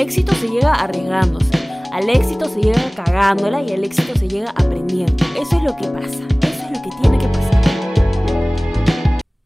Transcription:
0.00 0.89 C#3 medium
0.00 0.89 B3 medium
0.00 0.90 F4 medium
0.00 0.91 C#5 medium
0.18 kick medium
0.18 closed hi-hat soft
0.29 0.48 C#6 medium
0.29 snare loud
0.29 closed hi-hat medium
0.47 0.61 B5 medium
0.47 closed hi-hat soft
0.61 0.78 G#5 medium
0.61 kick medium
0.61 closed hi-hat medium
0.79 1.08 F5 medium
0.79 closed hi-hat medium
0.90 2.11 C#3 medium
0.90 2.12 B3 medium
0.90 2.12 E4 medium
0.90 closed hi-hat medium
0.94 2.13 C#5 medium
1.22 kick medium
1.22 closed hi-hat medium
1.40 kick medium
1.40 closed hi-hat soft
1.50 1.68 E5 medium
1.50 snare loud
1.50 closed hi-hat medium
1.69 1.82 F#5 medium
1.84 2.00 G#5 medium
1.84 closed hi-hat medium
2.00 2.30 B5 medium
2.00 closed hi-hat medium
2.14 3.34 F#3 medium
2.14 3.35 E4 medium
2.14 3.34 G#4 medium
2.14 kick loud
2.14 closed hi-hat medium
2.19 3.37 A4 medium
2.33 closed hi-hat soft
2.44 closed hi-hat medium
2.63 kick medium
2.63 closed hi-hat soft
2.74 snare loud
2.74 closed hi-hat medium
2.92 closed hi-hat soft
3.06 kick medium
3.06 closed hi-hat medium
3.24 closed hi-hat medium
3.33 4.55 E3 medium
3.33 4.56 B3 medium
3.33 4.56 G#4 medium
3.37 4.57 D5 medium
3.37 closed hi-hat medium
3.68 closed hi-hat medium
3.85 closed hi-hat soft
3.97 snare loud
3.97 closed hi-hat medium
4.16 kick medium
4.30 closed hi-hat medium
4.46 closed hi-hat medium
4.57 5.78 C#3 medium
4.57 5.79 B3 medium
4.57 5.80 F4 medium
4.57 kick loud
4.57 closed hi-hat medium
4.62 5.81 C#5 medium
4.89 closed hi-hat medium
5.08 kick medium
5.08 closed hi-hat soft
5.18 5.37 C#6 medium
5.18 snare loud
5.18 closed hi-hat medium
5.37 5.51 B5 medium
5.37 closed hi-hat soft
5.51 5.67 G#5 medium
5.51 kick medium
5.51 closed hi-hat medium
5.68 5.98 F5 medium
5.68 closed hi-hat medium
5.80 7.01 C#3 medium
5.80 7.02 B3 medium
5.80 7.02 E4 medium
5.80 closed hi-hat medium
5.84 7.03 C#5 medium
6.13 closed hi-hat medium
6.30 kick medium
6.30 closed hi-hat soft
6.40 6.58 E5 medium
6.40 snare loud
6.40 closed hi-hat medium
6.59 6.72 F#5 medium
6.59 closed hi-hat soft
6.74 6.90 G#5 medium
6.74 closed hi-hat medium
6.90 7.20 B5 medium
6.90 closed hi-hat medium
7.02 7.46 F#1 loud
7.02 8.23 F#3 medium
7.02 8.26 F#3 medium
7.02 8.26 A3 medium
7.02 8.24 E4 medium
7.02 8.26 E4 medium
7.02 7.64 G#4 medium
7.02 8.26 G#5 medium
7.02 kick loud
7.02 closed hi-hat loud
7.06 7.65 A4 medium
7.22 closed hi-hat soft
7.34 closed hi-hat medium
7.52 7.64 A1 medium
7.52 kick medium
7.52 closed hi-hat medium
7.63 7.82 C#5 medium
7.63 snare loud
7.63 closed hi-hat loud
7.82 7.95 B4 medium
7.82 closed hi-hat soft
7.96 8.28 F#1 medium
7.96 8.13 A4 medium
7.96 kick medium
7.96 closed hi-hat medium
8.13 8.44 F#4 medium
8.13 closed hi-hat medium
8.24 8.68 E1 loud
8.24 9.21 E3 medium
8.24 9.21 B3 medium
8.24 9.21 D4 medium
8.24 9.21 G#4 medium
8.28 8.35 C#5 medium
8.28 closed hi-hat medium
8.34 9.21 D5 medium
8.58 closed hi-hat medium
8.74 8.86 G#1 medium
8.74 closed hi-hat soft
8.86 9.05 F#5 medium
8.86 snare loud
8.86 closed hi-hat loud
9.05 9.21 G#5 medium
9.05 kick medium

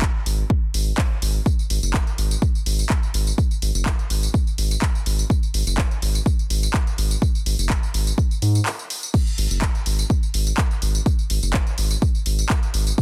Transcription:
0.02 kick loud
0.02 clap loud
0.26 0.44 G#1 medium
0.26 open hi-hat loud
0.50 kick loud
0.74 0.92 G#1 medium
0.74 open hi-hat loud
0.98 kick loud
0.98 clap loud
0.98 open hi-hat medium
1.22 1.40 G#1 medium
1.22 open hi-hat loud
1.46 kick loud
1.46 tambourine medium
1.59 tambourine soft
1.70 1.79 G#1 loud
1.70 open hi-hat loud
1.82 2.00 F#1 medium
1.82 tambourine medium
1.94 kick loud
1.94 clap loud
1.94 tambourine medium
2.07 tambourine soft
2.18 2.36 G#1 loud
2.18 open hi-hat loud
2.31 tambourine medium
2.42 kick loud
2.42 tambourine medium
2.55 tambourine soft
2.66 2.84 G#1 medium
2.66 open hi-hat loud
2.79 tambourine medium
2.90 kick loud
2.90 clap loud
2.90 tambourine soft
3.03 tambourine soft
3.14 3.32 G#1 loud
3.14 open hi-hat loud
3.27 tambourine medium
3.38 kick loud
3.38 tambourine medium
3.51 tambourine soft
3.62 3.71 G#1 loud
3.62 open hi-hat loud
3.74 3.92 F#1 loud
3.74 tambourine medium
3.86 kick loud
3.86 clap loud
3.86 tambourine medium
3.99 tambourine soft
4.10 4.28 G#1 medium
4.10 open hi-hat loud
4.23 tambourine medium
4.34 kick loud
4.34 tambourine medium
4.47 tambourine soft
4.58 4.76 G#1 medium
4.58 open hi-hat loud
4.71 tambourine medium
4.82 kick loud
4.82 clap loud
4.82 tambourine medium
4.95 tambourine soft
5.06 5.24 G#1 loud
5.06 open hi-hat loud
5.19 tambourine medium
5.30 kick loud
5.30 tambourine medium
5.43 tambourine soft
5.54 5.63 G#1 loud
5.54 open hi-hat loud
5.66 5.84 F#1 loud
5.66 tambourine medium
5.78 kick loud
5.78 clap loud
5.78 tambourine medium
5.91 tambourine soft
6.02 6.20 G#1 medium
6.02 open hi-hat loud
6.15 tambourine medium
6.26 kick loud
6.26 tambourine medium
6.39 tambourine soft
6.50 6.68 G#1 medium
6.50 open hi-hat loud
6.63 tambourine medium
6.74 kick loud
6.74 clap loud
6.74 tambourine medium
6.87 tambourine soft
6.98 7.16 G#1 loud
6.98 open hi-hat loud
7.11 tambourine medium
7.22 kick loud
7.22 tambourine medium
7.35 tambourine soft
7.46 7.55 G#1 loud
7.46 open hi-hat loud
7.58 7.76 F#1 loud
7.58 tambourine medium
7.70 kick loud
7.70 clap loud
7.70 tambourine medium
7.83 tambourine soft
7.94 8.12 G#1 loud
7.94 open hi-hat loud
8.07 tambourine medium
8.18 kick loud
8.18 tambourine medium
8.31 tambourine soft
8.42 8.60 G#2 loud
8.42 open hi-hat loud
8.55 tambourine medium
8.66 clap loud
8.66 open hi-hat medium
8.66 tambourine medium
8.79 tambourine soft
8.90 open hi-hat loud
9.03 tambourine medium
9.14 kick loud
9.14 crash medium
9.14 tambourine medium
9.27 tambourine soft
9.38 9.47 G#1 loud
9.38 open hi-hat loud
9.50 9.68 F#1 loud
9.50 tambourine medium
9.62 kick loud
9.62 clap loud
9.62 tambourine medium
9.75 tambourine soft
9.86 10.04 G#1 loud
9.86 open hi-hat loud
9.99 tambourine medium
10.10 kick loud
10.10 tambourine medium
10.23 tambourine soft
10.34 10.52 G#1 loud
10.34 open hi-hat loud
10.47 tambourine medium
10.58 kick loud
10.58 clap loud
10.58 tambourine medium
10.71 tambourine soft
10.82 11.00 G#1 loud
10.82 open hi-hat loud
10.95 tambourine medium
11.06 kick loud
11.06 tambourine medium
11.19 tambourine soft
11.30 11.39 G#1 loud
11.30 open hi-hat loud
11.42 11.60 F#1 loud
11.42 tambourine medium
11.54 kick loud
11.54 clap loud
11.54 tambourine medium
11.67 tambourine soft
11.78 11.96 G#1 loud
11.78 open hi-hat loud
11.91 tambourine medium
12.02 kick loud
12.02 tambourine medium
12.15 tambourine soft
12.26 12.44 G#1 medium
12.26 open hi-hat loud
12.39 tambourine medium
12.49 kick loud
12.49 clap loud
12.49 tambourine medium
12.63 tambourine soft
12.74 12.92 G#1 loud
12.74 open hi-hat loud
12.87 tambourine medium
12.98 kick loud
12.98 tambourine medium

